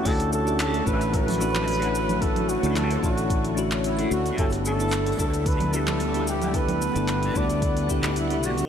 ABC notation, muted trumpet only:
X:1
M:4/4
L:1/8
Q:"Swing 16ths" 1/4=111
K:D
V:1 name="Muted trumpet"
A A A B B4 | A F A F2 z E F | A A2 A B A2 G | B3 d2 z E F |]